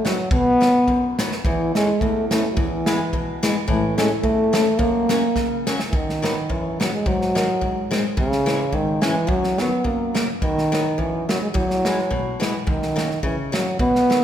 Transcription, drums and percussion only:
0.06 snare, hi-hat pedal
0.31 kick
0.62 snare, hi-hat pedal
0.88 kick
1.19 snare, hi-hat pedal
1.32 snare
1.45 kick
1.75 snare, hi-hat pedal
2.01 kick
2.31 snare, hi-hat pedal
2.57 kick
2.86 snare, hi-hat pedal
3.13 kick
3.43 snare, hi-hat pedal
3.68 kick
3.98 snare, hi-hat pedal
4.24 kick
4.54 snare, hi-hat pedal
4.79 kick
5.09 snare, hi-hat pedal
5.36 kick, snare
5.67 snare, hi-hat pedal
5.80 snare
5.93 kick
6.09 snare
6.24 snare
6.50 kick
6.81 snare
7.06 kick
7.21 snare
7.36 snare
7.62 kick
7.92 snare
8.17 kick
8.32 snare
8.47 snare
8.73 kick
9.02 snare
9.29 kick
9.44 snare
9.58 snare
9.85 kick
10.15 snare
10.42 kick
10.58 snare
10.73 snare
10.99 kick
11.29 snare
11.55 kick
11.70 snare
11.85 snare
11.99 snare
12.11 kick
12.42 snare
12.67 kick
12.82 snare
12.98 snare
13.11 snare
13.23 kick
13.54 snare
13.79 kick
13.95 snare
14.11 snare

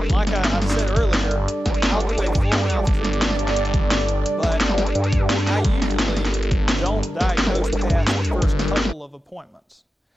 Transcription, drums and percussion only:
0.10 kick, closed hi-hat
0.27 snare, closed hi-hat
0.36 closed hi-hat
0.44 snare, closed hi-hat
0.53 snare
0.62 snare, closed hi-hat
0.70 snare, closed hi-hat
0.79 closed hi-hat
0.88 closed hi-hat
0.96 kick, closed hi-hat
1.14 snare, closed hi-hat
1.22 closed hi-hat
1.31 closed hi-hat
1.48 closed hi-hat
1.66 kick, snare, closed hi-hat
1.74 closed hi-hat
1.83 snare, closed hi-hat
1.92 snare
2.00 closed hi-hat
2.09 closed hi-hat
2.18 closed hi-hat
2.26 closed hi-hat
2.35 kick, closed hi-hat
2.52 snare, closed hi-hat
2.61 closed hi-hat
2.70 closed hi-hat
2.87 kick, closed hi-hat
3.04 snare, closed hi-hat
3.13 closed hi-hat
3.22 snare, closed hi-hat
3.30 snare
3.39 closed hi-hat
3.48 snare, closed hi-hat
3.56 closed hi-hat
3.65 closed hi-hat
3.74 kick, closed hi-hat
3.91 snare, closed hi-hat
4.00 closed hi-hat
4.08 closed hi-hat
4.26 closed hi-hat
4.43 kick, snare, closed hi-hat
4.52 closed hi-hat
4.60 snare, closed hi-hat
4.69 snare
4.78 snare, closed hi-hat
4.86 closed hi-hat
4.95 closed hi-hat
5.04 closed hi-hat
5.12 kick, closed hi-hat
5.30 snare, closed hi-hat
5.38 closed hi-hat
5.47 snare, closed hi-hat
5.65 kick, closed hi-hat
5.82 snare, closed hi-hat
5.91 closed hi-hat
5.99 snare, closed hi-hat
6.08 snare
6.17 snare, closed hi-hat
6.25 snare, closed hi-hat
6.34 closed hi-hat
6.43 closed hi-hat
6.51 kick, closed hi-hat
6.69 snare, closed hi-hat
6.77 closed hi-hat
6.86 closed hi-hat
7.03 closed hi-hat
7.21 kick, snare, closed hi-hat
7.29 closed hi-hat
7.38 snare, closed hi-hat
7.47 snare
7.55 closed hi-hat
7.64 closed hi-hat
7.73 closed hi-hat
7.81 closed hi-hat
7.90 kick, closed hi-hat
8.07 snare, closed hi-hat
8.16 closed hi-hat
8.25 closed hi-hat
8.42 kick, closed hi-hat
8.59 snare, closed hi-hat
8.68 closed hi-hat
8.77 snare, closed hi-hat
8.85 snare

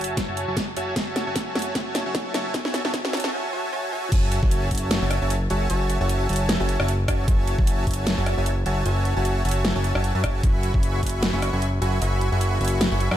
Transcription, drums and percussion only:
0.01 closed hi-hat
0.04 closed hi-hat
0.17 kick, snare, closed hi-hat
0.37 closed hi-hat
0.57 kick, snare, closed hi-hat
0.77 closed hi-hat
0.96 kick, snare, closed hi-hat
1.16 snare, closed hi-hat
1.36 kick, snare, closed hi-hat
1.55 snare, closed hi-hat
1.59 closed hi-hat
1.62 closed hi-hat
1.75 kick, snare, closed hi-hat
1.95 snare, closed hi-hat
2.15 kick, snare, closed hi-hat
2.34 snare, closed hi-hat
2.54 kick, snare, closed hi-hat
2.65 snare
2.74 snare, closed hi-hat
2.85 snare
2.94 kick, snare, closed hi-hat
3.05 snare
3.13 snare, closed hi-hat
3.17 closed hi-hat
3.20 closed hi-hat
3.24 snare
4.12 kick, closed hi-hat, crash
4.32 closed hi-hat
4.43 kick
4.51 closed hi-hat
4.71 kick, closed hi-hat
4.75 closed hi-hat
4.78 closed hi-hat
4.91 snare, closed hi-hat
5.11 cross-stick, closed hi-hat
5.30 closed hi-hat
5.50 closed hi-hat
5.70 closed hi-hat
5.90 closed hi-hat
6.09 closed hi-hat
6.29 closed hi-hat
6.33 closed hi-hat
6.36 closed hi-hat
6.49 snare, closed hi-hat
6.69 closed hi-hat
6.80 cross-stick
6.88 closed hi-hat
7.08 kick, cross-stick, closed hi-hat
7.28 kick, closed hi-hat
7.47 closed hi-hat
7.58 kick
7.67 closed hi-hat
7.87 kick, closed hi-hat
7.91 closed hi-hat
7.94 closed hi-hat
8.07 snare, closed hi-hat
8.26 cross-stick, closed hi-hat
8.46 closed hi-hat
8.66 closed hi-hat
8.86 closed hi-hat
9.05 closed hi-hat
9.25 closed hi-hat
9.45 closed hi-hat
9.49 closed hi-hat
9.51 closed hi-hat
9.65 snare, closed hi-hat
9.84 closed hi-hat
9.95 cross-stick
10.04 closed hi-hat
10.24 kick, cross-stick, closed hi-hat
10.43 kick, closed hi-hat
10.63 closed hi-hat
10.74 kick
10.83 closed hi-hat
11.03 kick, closed hi-hat
11.06 closed hi-hat
11.09 closed hi-hat
11.23 snare, closed hi-hat
11.42 cross-stick, closed hi-hat
11.62 closed hi-hat
11.82 closed hi-hat
12.02 closed hi-hat
12.21 closed hi-hat
12.41 closed hi-hat
12.61 closed hi-hat
12.65 closed hi-hat
12.68 closed hi-hat
12.81 snare, closed hi-hat
13.00 closed hi-hat
13.11 cross-stick

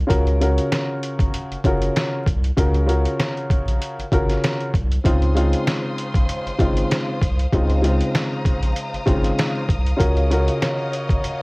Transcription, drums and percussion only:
0.10 kick, closed hi-hat
0.27 closed hi-hat
0.42 closed hi-hat
0.58 closed hi-hat
0.72 snare, closed hi-hat
1.03 closed hi-hat
1.19 kick, closed hi-hat
1.34 closed hi-hat
1.52 closed hi-hat
1.64 kick, closed hi-hat
1.82 closed hi-hat
1.96 snare, closed hi-hat
2.26 kick, closed hi-hat
2.44 closed hi-hat
2.57 kick, closed hi-hat
2.75 closed hi-hat
2.89 closed hi-hat
3.06 closed hi-hat
3.20 snare, closed hi-hat
3.37 closed hi-hat
3.50 kick, closed hi-hat
3.68 closed hi-hat
3.82 closed hi-hat
4.00 closed hi-hat
4.12 kick, closed hi-hat
4.29 snare, closed hi-hat
4.44 snare, closed hi-hat
4.61 closed hi-hat
4.74 kick, closed hi-hat
4.92 closed hi-hat
5.05 kick, closed hi-hat
5.22 closed hi-hat
5.37 closed hi-hat
5.53 closed hi-hat
5.67 snare, closed hi-hat
5.98 closed hi-hat
6.14 kick, closed hi-hat
6.29 closed hi-hat
6.47 closed hi-hat
6.59 kick, closed hi-hat
6.77 closed hi-hat
6.91 snare, closed hi-hat
7.21 kick, closed hi-hat
7.39 closed hi-hat
7.52 kick, closed hi-hat
7.70 closed hi-hat
7.84 closed hi-hat
8.00 closed hi-hat
8.15 snare, closed hi-hat
8.45 kick, closed hi-hat
8.63 closed hi-hat
8.76 closed hi-hat
8.94 closed hi-hat
9.07 kick, closed hi-hat
9.24 snare, closed hi-hat
9.39 snare, closed hi-hat
9.69 kick, closed hi-hat
9.86 closed hi-hat
10.00 kick, closed hi-hat
10.17 closed hi-hat
10.31 closed hi-hat
10.48 closed hi-hat
10.62 snare, closed hi-hat
10.93 closed hi-hat
11.09 kick, closed hi-hat
11.24 closed hi-hat

